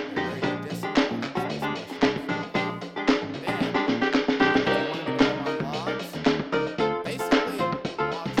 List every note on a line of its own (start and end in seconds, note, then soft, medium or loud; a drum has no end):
0.16 0.29 F2 medium
0.16 0.33 G#3 medium
0.16 0.29 D#4 medium
0.16 0.28 G4 medium
0.16 open hi-hat medium
0.16 muted conga soft
0.16 high conga medium
0.16 low conga medium
0.30 0.42 A1 medium
0.30 muted hollow-body jazz guitar stroke soft
0.42 0.65 A#1 loud
0.42 0.63 G#3 medium
0.42 0.56 D4 medium
0.42 0.55 G4 medium
0.42 kick medium
0.42 closed hi-hat loud
0.42 low conga medium
0.56 muted hollow-body jazz guitar stroke soft
0.70 0.82 A#1 loud
0.70 muted hollow-body jazz guitar stroke soft
0.70 closed hi-hat medium
0.70 muted conga soft
0.70 high conga medium
0.83 0.94 G#3 medium
0.83 0.94 D4 medium
0.83 0.95 G4 medium
0.95 muted hollow-body jazz guitar stroke soft
0.95 muted fingered electric bass stroke medium
0.95 snare loud
0.95 clap loud
0.95 closed hi-hat medium
0.95 muted conga soft
1.09 1.21 A#2 medium
1.09 muted hollow-body jazz guitar stroke medium
1.09 high conga medium
1.23 clap medium
1.23 closed hi-hat medium
1.23 muted conga soft
1.23 low conga medium
1.35 1.47 A#1 medium
1.35 1.47 G#3 medium
1.35 1.48 D4 medium
1.35 1.48 G4 medium
1.35 kick loud
1.49 1.71 D2 loud
1.49 muted hollow-body jazz guitar stroke soft
1.49 closed hi-hat medium
1.49 muted conga soft
1.62 1.74 G#3 medium
1.62 1.75 D4 medium
1.62 1.75 G4 medium
1.75 muted hollow-body jazz guitar stroke soft
1.75 closed hi-hat medium
1.75 high conga medium
1.90 muted hollow-body jazz guitar stroke soft
1.90 snare soft
2.02 2.14 C2 medium
2.02 muted hollow-body jazz guitar stroke soft
2.02 snare loud
2.02 clap loud
2.02 closed hi-hat medium
2.16 kick medium
2.29 2.41 A1 medium
2.29 2.45 G#3 medium
2.29 2.41 D4 medium
2.29 2.40 G4 medium
2.29 open hi-hat medium
2.29 muted conga soft
2.29 high conga medium
2.29 low conga medium
2.42 muted hollow-body jazz guitar stroke medium
2.42 closed hi-hat medium
2.54 2.77 A#1 loud
2.54 2.75 G#3 medium
2.54 2.69 D4 medium
2.54 2.68 G4 medium
2.54 kick medium
2.54 closed hi-hat loud
2.54 low conga medium
2.70 muted hollow-body jazz guitar stroke soft
2.81 muted hollow-body jazz guitar stroke soft
2.81 closed hi-hat medium
2.81 muted conga soft
2.81 high conga medium
2.96 3.07 G#3 medium
2.96 3.08 D4 medium
2.96 3.08 G4 medium
2.96 muted fingered electric bass stroke soft
3.08 muted hollow-body jazz guitar stroke soft
3.08 muted fingered electric bass stroke medium
3.08 snare loud
3.08 clap loud
3.08 closed hi-hat loud
3.22 3.32 G#1 medium
3.22 muted hollow-body jazz guitar stroke soft
3.22 high conga medium
3.34 closed hi-hat medium
3.34 muted conga soft
3.34 low conga medium
3.47 3.59 A#1 medium
3.47 3.60 G#3 medium
3.47 3.60 D4 medium
3.47 3.61 G4 medium
3.47 kick loud
3.61 3.72 A#1 loud
3.61 muted hollow-body jazz guitar stroke soft
3.61 kick loud
3.61 snare medium
3.61 muted conga soft
3.74 3.85 G#3 medium
3.74 3.86 D4 medium
3.74 3.86 G4 loud
3.74 snare medium
3.87 3.99 A#2 loud
3.87 muted hollow-body jazz guitar stroke medium
3.87 snare medium
3.87 muted conga soft
3.87 high conga medium
4.01 4.09 G4 loud
4.01 muted hollow-body jazz guitar stroke medium
4.01 snare medium
4.13 muted hollow-body jazz guitar stroke soft
4.13 snare medium
4.13 clap loud
4.13 muted conga soft
4.28 snare medium
4.40 4.52 A#1 medium
4.40 4.57 G#3 medium
4.40 4.54 D4 medium
4.40 4.57 G4 loud
4.40 4.53 G4 medium
4.40 snare medium
4.40 muted conga soft
4.40 high conga medium
4.40 low conga medium
4.55 4.65 B1 medium
4.55 muted hollow-body jazz guitar stroke soft
4.55 snare medium
4.66 4.78 C2 loud
4.66 4.87 D#4 medium
4.66 4.83 G4 medium
4.66 4.88 A#4 medium
4.66 4.88 D5 medium
4.66 kick loud
4.66 crash medium
4.92 muted hollow-body jazz guitar stroke soft
4.92 muted fingered electric bass stroke soft
4.92 closed hi-hat medium
4.92 muted conga soft
4.92 high conga medium
5.06 5.18 C3 medium
5.06 5.18 D#4 soft
5.06 5.19 A#4 medium
5.06 5.19 D5 medium
5.19 5.41 C2 medium
5.19 5.40 D#4 medium
5.19 5.32 A#4 medium
5.19 5.32 D5 medium
5.19 snare loud
5.19 clap loud
5.19 closed hi-hat loud
5.33 muted hollow-body jazz guitar stroke soft
5.33 high conga medium
5.45 5.62 D#4 medium
5.45 5.60 A#4 medium
5.45 5.60 D#5 medium
5.45 closed hi-hat medium
5.45 low conga medium
5.60 5.71 D#2 medium
5.60 muted hollow-body jazz guitar stroke medium
5.60 kick medium
5.72 5.95 C2 medium
5.72 muted hollow-body jazz guitar stroke soft
5.72 closed hi-hat medium
5.72 muted conga soft
5.87 5.98 D#4 medium
5.87 5.99 A#4 medium
5.87 5.99 D5 medium
5.87 snare soft
5.99 muted hollow-body jazz guitar stroke soft
5.99 closed hi-hat medium
5.99 muted conga soft
5.99 high conga medium
6.13 6.24 D#2 medium
6.13 muted hollow-body jazz guitar stroke soft
6.13 snare soft
6.13 closed hi-hat medium
6.25 6.38 D#2 medium
6.25 snare loud
6.25 clap medium
6.25 closed hi-hat medium
6.25 muted conga soft
6.39 muted hollow-body jazz guitar stroke soft
6.39 kick medium
6.52 6.65 C#2 medium
6.52 6.73 D#4 medium
6.52 6.66 A#4 medium
6.52 6.65 D5 loud
6.52 open hi-hat medium
6.52 muted conga soft
6.52 high conga medium
6.52 low conga medium
6.66 muted hollow-body jazz guitar stroke soft
6.66 closed hi-hat medium
6.78 6.90 D2 loud
6.78 7.00 C4 medium
6.78 7.00 F4 medium
6.78 7.00 A4 medium
6.78 kick loud
6.78 closed hi-hat medium
7.05 7.17 C2 medium
7.05 muted hollow-body jazz guitar stroke soft
7.05 closed hi-hat medium
7.05 muted conga soft
7.05 high conga medium
7.19 7.30 C4 medium
7.19 7.32 F4 medium
7.19 7.32 A4 medium
7.31 7.53 C4 medium
7.31 7.46 F4 medium
7.31 7.45 A4 medium
7.31 snare loud
7.31 clap loud
7.31 closed hi-hat medium
7.31 muted conga soft
7.46 muted fingered electric bass stroke soft
7.46 muted hollow-body jazz guitar stroke soft
7.46 high conga medium
7.58 7.70 A1 loud
7.58 7.75 C4 medium
7.58 7.72 F4 medium
7.58 7.72 C5 medium
7.58 closed hi-hat medium
7.58 muted conga soft
7.58 low conga medium
7.72 muted hollow-body jazz guitar stroke soft
7.72 kick medium
7.85 muted hollow-body jazz guitar stroke soft
7.85 kick loud
7.85 closed hi-hat medium
7.98 8.10 D2 medium
7.98 8.10 C4 medium
7.98 8.11 F4 medium
7.98 8.11 A4 medium
8.11 muted hollow-body jazz guitar stroke soft
8.11 closed hi-hat medium
8.11 muted conga soft
8.11 high conga medium
8.25 8.36 C2 medium
8.25 muted hollow-body jazz guitar stroke soft
8.25 kick medium
8.25 snare soft
8.25 closed hi-hat soft